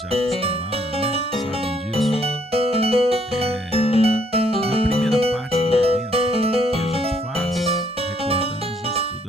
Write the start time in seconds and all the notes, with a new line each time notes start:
Already playing: E5
0.11 B2 B5
0.32 F#3
0.42 D5
0.72 D4 C#5
0.93 C#4
1.02 D5
1.13 D4
1.32 C#2 A#5
1.53 C#4
1.63 C#5
1.94 D2 B5
2.13 D3
2.23 F#5
2.52 B3 E5
2.73 A3
2.83 F#5
2.92 B3
3.12 F#4
3.32 B3
3.41 F#5
3.72 D2 A5
3.93 A2
4.04 F#5
4.33 A3 E5
4.53 G3
4.63 F#5
4.72 A3
4.92 D2 B5
5.12 B3
5.22 F#5
5.52 E2 B5
5.72 B2
5.83 E5
6.13 B3 D5
6.33 A3
6.43 E5
6.53 B3
6.73 E2 C#6
6.94 C#4
7.04 E5
7.35 F2 B5
7.56 F3
7.66 D5
7.97 D4 C#5
8.19 C#4
8.30 D5
8.41 D4
8.62 G#4
8.84 D4
8.96 D5